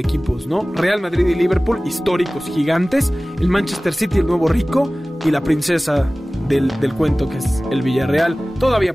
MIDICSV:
0, 0, Header, 1, 5, 480
1, 0, Start_track
1, 0, Key_signature, 4, "major"
1, 0, Tempo, 740741
1, 27, Time_signature, 4, 2, 24, 8
1, 5743, End_track
2, 0, Start_track
2, 0, Title_t, "Ambient pad"
2, 0, Program_c, 0, 92
2, 26, Note_on_c, 0, 52, 77
2, 26, Note_on_c, 0, 68, 73
2, 26, Note_on_c, 0, 78, 74
2, 28, Note_on_c, 0, 87, 85
2, 1927, Note_off_c, 0, 52, 0
2, 1927, Note_off_c, 0, 78, 0
2, 1928, Note_off_c, 0, 68, 0
2, 1947, Note_on_c, 0, 71, 72
2, 1949, Note_on_c, 0, 61, 81
2, 3842, Note_off_c, 0, 87, 0
2, 3848, Note_off_c, 0, 71, 0
2, 3849, Note_off_c, 0, 61, 0
2, 3864, Note_on_c, 0, 57, 83
2, 3867, Note_on_c, 0, 78, 74
2, 3868, Note_on_c, 0, 84, 89
2, 5530, Note_off_c, 0, 78, 0
2, 5530, Note_off_c, 0, 84, 0
2, 5544, Note_on_c, 0, 80, 78
2, 5546, Note_on_c, 0, 88, 91
2, 5743, Note_off_c, 0, 57, 0
2, 5743, Note_off_c, 0, 80, 0
2, 5743, Note_off_c, 0, 88, 0
2, 5743, End_track
3, 0, Start_track
3, 0, Title_t, "Synth keys"
3, 0, Program_c, 1, 88
3, 23, Note_on_c, 1, 54, 74
3, 24, Note_on_c, 1, 59, 69
3, 27, Note_on_c, 1, 63, 67
3, 30, Note_on_c, 1, 64, 69
3, 31, Note_on_c, 1, 68, 83
3, 362, Note_off_c, 1, 54, 0
3, 362, Note_off_c, 1, 59, 0
3, 364, Note_off_c, 1, 63, 0
3, 365, Note_off_c, 1, 64, 0
3, 366, Note_off_c, 1, 68, 0
3, 393, Note_on_c, 1, 54, 76
3, 396, Note_on_c, 1, 59, 73
3, 397, Note_on_c, 1, 63, 70
3, 400, Note_on_c, 1, 64, 70
3, 404, Note_on_c, 1, 68, 84
3, 511, Note_off_c, 1, 54, 0
3, 513, Note_off_c, 1, 59, 0
3, 513, Note_off_c, 1, 63, 0
3, 515, Note_off_c, 1, 64, 0
3, 517, Note_off_c, 1, 68, 0
3, 748, Note_on_c, 1, 54, 85
3, 749, Note_on_c, 1, 59, 76
3, 751, Note_on_c, 1, 63, 76
3, 754, Note_on_c, 1, 64, 78
3, 756, Note_on_c, 1, 68, 95
3, 1084, Note_off_c, 1, 54, 0
3, 1084, Note_off_c, 1, 59, 0
3, 1086, Note_off_c, 1, 63, 0
3, 1087, Note_off_c, 1, 64, 0
3, 1088, Note_off_c, 1, 68, 0
3, 1111, Note_on_c, 1, 54, 88
3, 1115, Note_on_c, 1, 59, 76
3, 1116, Note_on_c, 1, 63, 79
3, 1120, Note_on_c, 1, 64, 77
3, 1123, Note_on_c, 1, 68, 96
3, 1562, Note_off_c, 1, 54, 0
3, 1564, Note_off_c, 1, 59, 0
3, 1565, Note_off_c, 1, 63, 0
3, 1567, Note_off_c, 1, 64, 0
3, 1568, Note_off_c, 1, 68, 0
3, 1590, Note_on_c, 1, 54, 77
3, 1593, Note_on_c, 1, 59, 72
3, 1596, Note_on_c, 1, 63, 72
3, 1597, Note_on_c, 1, 64, 71
3, 1600, Note_on_c, 1, 68, 84
3, 1666, Note_off_c, 1, 54, 0
3, 1667, Note_off_c, 1, 59, 0
3, 1668, Note_off_c, 1, 63, 0
3, 1669, Note_off_c, 1, 64, 0
3, 1670, Note_off_c, 1, 68, 0
3, 1946, Note_on_c, 1, 52, 74
3, 1946, Note_on_c, 1, 59, 71
3, 1951, Note_on_c, 1, 61, 70
3, 1951, Note_on_c, 1, 63, 70
3, 1955, Note_on_c, 1, 68, 82
3, 2283, Note_off_c, 1, 52, 0
3, 2283, Note_off_c, 1, 59, 0
3, 2286, Note_off_c, 1, 61, 0
3, 2286, Note_off_c, 1, 63, 0
3, 2288, Note_off_c, 1, 68, 0
3, 2309, Note_on_c, 1, 52, 78
3, 2311, Note_on_c, 1, 59, 72
3, 2314, Note_on_c, 1, 61, 73
3, 2316, Note_on_c, 1, 63, 71
3, 2319, Note_on_c, 1, 68, 88
3, 2429, Note_off_c, 1, 52, 0
3, 2431, Note_off_c, 1, 59, 0
3, 2432, Note_off_c, 1, 61, 0
3, 2433, Note_off_c, 1, 63, 0
3, 2435, Note_off_c, 1, 68, 0
3, 2661, Note_on_c, 1, 52, 85
3, 2664, Note_on_c, 1, 59, 77
3, 2665, Note_on_c, 1, 61, 81
3, 2669, Note_on_c, 1, 63, 77
3, 2669, Note_on_c, 1, 68, 98
3, 3000, Note_off_c, 1, 52, 0
3, 3002, Note_off_c, 1, 59, 0
3, 3003, Note_off_c, 1, 61, 0
3, 3004, Note_off_c, 1, 68, 0
3, 3005, Note_off_c, 1, 63, 0
3, 3032, Note_on_c, 1, 52, 84
3, 3032, Note_on_c, 1, 59, 80
3, 3034, Note_on_c, 1, 61, 78
3, 3038, Note_on_c, 1, 63, 80
3, 3039, Note_on_c, 1, 68, 100
3, 3482, Note_off_c, 1, 52, 0
3, 3483, Note_off_c, 1, 59, 0
3, 3484, Note_off_c, 1, 61, 0
3, 3485, Note_off_c, 1, 63, 0
3, 3486, Note_off_c, 1, 68, 0
3, 3506, Note_on_c, 1, 52, 81
3, 3509, Note_on_c, 1, 59, 71
3, 3512, Note_on_c, 1, 61, 72
3, 3514, Note_on_c, 1, 63, 73
3, 3517, Note_on_c, 1, 68, 87
3, 3584, Note_off_c, 1, 52, 0
3, 3585, Note_off_c, 1, 59, 0
3, 3586, Note_off_c, 1, 61, 0
3, 3588, Note_off_c, 1, 63, 0
3, 3589, Note_off_c, 1, 68, 0
3, 3861, Note_on_c, 1, 54, 76
3, 3861, Note_on_c, 1, 57, 71
3, 3865, Note_on_c, 1, 60, 72
3, 3867, Note_on_c, 1, 64, 72
3, 3869, Note_on_c, 1, 69, 83
3, 4201, Note_off_c, 1, 54, 0
3, 4201, Note_off_c, 1, 57, 0
3, 4203, Note_off_c, 1, 60, 0
3, 4204, Note_off_c, 1, 64, 0
3, 4205, Note_off_c, 1, 69, 0
3, 4230, Note_on_c, 1, 54, 79
3, 4232, Note_on_c, 1, 57, 71
3, 4235, Note_on_c, 1, 60, 72
3, 4236, Note_on_c, 1, 64, 72
3, 4238, Note_on_c, 1, 69, 88
3, 4350, Note_off_c, 1, 54, 0
3, 4351, Note_off_c, 1, 57, 0
3, 4353, Note_off_c, 1, 60, 0
3, 4353, Note_off_c, 1, 64, 0
3, 4354, Note_off_c, 1, 69, 0
3, 4577, Note_on_c, 1, 54, 89
3, 4580, Note_on_c, 1, 57, 81
3, 4582, Note_on_c, 1, 60, 79
3, 4584, Note_on_c, 1, 64, 80
3, 4586, Note_on_c, 1, 69, 96
3, 4919, Note_off_c, 1, 54, 0
3, 4920, Note_off_c, 1, 57, 0
3, 4921, Note_off_c, 1, 60, 0
3, 4922, Note_off_c, 1, 64, 0
3, 4923, Note_off_c, 1, 69, 0
3, 4949, Note_on_c, 1, 54, 89
3, 4952, Note_on_c, 1, 57, 84
3, 4956, Note_on_c, 1, 60, 79
3, 4957, Note_on_c, 1, 64, 82
3, 4960, Note_on_c, 1, 69, 99
3, 5401, Note_off_c, 1, 54, 0
3, 5403, Note_off_c, 1, 57, 0
3, 5405, Note_off_c, 1, 60, 0
3, 5405, Note_off_c, 1, 64, 0
3, 5406, Note_off_c, 1, 69, 0
3, 5430, Note_on_c, 1, 54, 80
3, 5431, Note_on_c, 1, 57, 74
3, 5435, Note_on_c, 1, 60, 71
3, 5438, Note_on_c, 1, 64, 74
3, 5440, Note_on_c, 1, 69, 90
3, 5505, Note_off_c, 1, 54, 0
3, 5506, Note_off_c, 1, 57, 0
3, 5508, Note_off_c, 1, 60, 0
3, 5509, Note_off_c, 1, 64, 0
3, 5511, Note_off_c, 1, 69, 0
3, 5743, End_track
4, 0, Start_track
4, 0, Title_t, "Fretless electric bass"
4, 0, Program_c, 2, 35
4, 4106, Note_on_c, 2, 33, 93
4, 4214, Note_off_c, 2, 33, 0
4, 4233, Note_on_c, 2, 40, 89
4, 4329, Note_off_c, 2, 40, 0
4, 4346, Note_on_c, 2, 45, 76
4, 4587, Note_off_c, 2, 45, 0
4, 4587, Note_on_c, 2, 40, 83
4, 4695, Note_off_c, 2, 40, 0
4, 4829, Note_on_c, 2, 45, 73
4, 4936, Note_off_c, 2, 45, 0
4, 5193, Note_on_c, 2, 42, 78
4, 5289, Note_off_c, 2, 42, 0
4, 5544, Note_on_c, 2, 30, 89
4, 5743, Note_off_c, 2, 30, 0
4, 5743, End_track
5, 0, Start_track
5, 0, Title_t, "Drums"
5, 26, Note_on_c, 9, 42, 83
5, 28, Note_on_c, 9, 36, 104
5, 91, Note_off_c, 9, 42, 0
5, 93, Note_off_c, 9, 36, 0
5, 155, Note_on_c, 9, 42, 38
5, 220, Note_off_c, 9, 42, 0
5, 266, Note_on_c, 9, 42, 64
5, 331, Note_off_c, 9, 42, 0
5, 392, Note_on_c, 9, 42, 37
5, 456, Note_off_c, 9, 42, 0
5, 505, Note_on_c, 9, 39, 108
5, 505, Note_on_c, 9, 42, 84
5, 570, Note_off_c, 9, 39, 0
5, 570, Note_off_c, 9, 42, 0
5, 632, Note_on_c, 9, 42, 36
5, 697, Note_off_c, 9, 42, 0
5, 745, Note_on_c, 9, 42, 65
5, 748, Note_on_c, 9, 36, 95
5, 810, Note_off_c, 9, 42, 0
5, 813, Note_off_c, 9, 36, 0
5, 874, Note_on_c, 9, 42, 37
5, 939, Note_off_c, 9, 42, 0
5, 986, Note_on_c, 9, 42, 88
5, 989, Note_on_c, 9, 36, 112
5, 1051, Note_off_c, 9, 42, 0
5, 1053, Note_off_c, 9, 36, 0
5, 1113, Note_on_c, 9, 42, 38
5, 1178, Note_off_c, 9, 42, 0
5, 1229, Note_on_c, 9, 42, 62
5, 1294, Note_off_c, 9, 42, 0
5, 1356, Note_on_c, 9, 42, 38
5, 1421, Note_off_c, 9, 42, 0
5, 1470, Note_on_c, 9, 39, 110
5, 1470, Note_on_c, 9, 42, 91
5, 1534, Note_off_c, 9, 39, 0
5, 1534, Note_off_c, 9, 42, 0
5, 1708, Note_on_c, 9, 42, 37
5, 1773, Note_off_c, 9, 42, 0
5, 1835, Note_on_c, 9, 42, 38
5, 1899, Note_off_c, 9, 42, 0
5, 1947, Note_on_c, 9, 42, 88
5, 1948, Note_on_c, 9, 36, 111
5, 2012, Note_off_c, 9, 42, 0
5, 2013, Note_off_c, 9, 36, 0
5, 2073, Note_on_c, 9, 42, 37
5, 2138, Note_off_c, 9, 42, 0
5, 2187, Note_on_c, 9, 42, 64
5, 2188, Note_on_c, 9, 36, 58
5, 2251, Note_off_c, 9, 42, 0
5, 2252, Note_off_c, 9, 36, 0
5, 2314, Note_on_c, 9, 42, 37
5, 2379, Note_off_c, 9, 42, 0
5, 2424, Note_on_c, 9, 39, 111
5, 2424, Note_on_c, 9, 42, 86
5, 2489, Note_off_c, 9, 39, 0
5, 2489, Note_off_c, 9, 42, 0
5, 2551, Note_on_c, 9, 42, 39
5, 2616, Note_off_c, 9, 42, 0
5, 2664, Note_on_c, 9, 42, 64
5, 2667, Note_on_c, 9, 36, 99
5, 2729, Note_off_c, 9, 42, 0
5, 2732, Note_off_c, 9, 36, 0
5, 2791, Note_on_c, 9, 42, 39
5, 2856, Note_off_c, 9, 42, 0
5, 2903, Note_on_c, 9, 39, 60
5, 2903, Note_on_c, 9, 42, 85
5, 2907, Note_on_c, 9, 36, 110
5, 2967, Note_off_c, 9, 39, 0
5, 2967, Note_off_c, 9, 42, 0
5, 2972, Note_off_c, 9, 36, 0
5, 3031, Note_on_c, 9, 42, 38
5, 3095, Note_off_c, 9, 42, 0
5, 3141, Note_on_c, 9, 42, 64
5, 3206, Note_off_c, 9, 42, 0
5, 3271, Note_on_c, 9, 42, 39
5, 3335, Note_off_c, 9, 42, 0
5, 3383, Note_on_c, 9, 39, 112
5, 3383, Note_on_c, 9, 42, 93
5, 3447, Note_off_c, 9, 39, 0
5, 3447, Note_off_c, 9, 42, 0
5, 3624, Note_on_c, 9, 42, 39
5, 3689, Note_off_c, 9, 42, 0
5, 3751, Note_on_c, 9, 42, 39
5, 3815, Note_off_c, 9, 42, 0
5, 3864, Note_on_c, 9, 42, 86
5, 3867, Note_on_c, 9, 36, 117
5, 3929, Note_off_c, 9, 42, 0
5, 3932, Note_off_c, 9, 36, 0
5, 3991, Note_on_c, 9, 42, 38
5, 4056, Note_off_c, 9, 42, 0
5, 4105, Note_on_c, 9, 42, 63
5, 4170, Note_off_c, 9, 42, 0
5, 4231, Note_on_c, 9, 42, 39
5, 4296, Note_off_c, 9, 42, 0
5, 4345, Note_on_c, 9, 39, 113
5, 4345, Note_on_c, 9, 42, 86
5, 4410, Note_off_c, 9, 39, 0
5, 4410, Note_off_c, 9, 42, 0
5, 4473, Note_on_c, 9, 42, 38
5, 4538, Note_off_c, 9, 42, 0
5, 4585, Note_on_c, 9, 42, 65
5, 4588, Note_on_c, 9, 36, 102
5, 4650, Note_off_c, 9, 42, 0
5, 4653, Note_off_c, 9, 36, 0
5, 4711, Note_on_c, 9, 42, 39
5, 4776, Note_off_c, 9, 42, 0
5, 4825, Note_on_c, 9, 42, 86
5, 4829, Note_on_c, 9, 36, 119
5, 4890, Note_off_c, 9, 42, 0
5, 4894, Note_off_c, 9, 36, 0
5, 4951, Note_on_c, 9, 42, 37
5, 5016, Note_off_c, 9, 42, 0
5, 5065, Note_on_c, 9, 42, 64
5, 5130, Note_off_c, 9, 42, 0
5, 5193, Note_on_c, 9, 42, 37
5, 5258, Note_off_c, 9, 42, 0
5, 5308, Note_on_c, 9, 39, 115
5, 5308, Note_on_c, 9, 42, 91
5, 5373, Note_off_c, 9, 39, 0
5, 5373, Note_off_c, 9, 42, 0
5, 5548, Note_on_c, 9, 42, 39
5, 5613, Note_off_c, 9, 42, 0
5, 5676, Note_on_c, 9, 42, 38
5, 5741, Note_off_c, 9, 42, 0
5, 5743, End_track
0, 0, End_of_file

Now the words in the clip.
equipos, ¿no? Real Madrid y Liverpool, históricos gigantes, el Manchester City, el nuevo rico, y la princesa del, del cuento que es el Villarreal. Todavía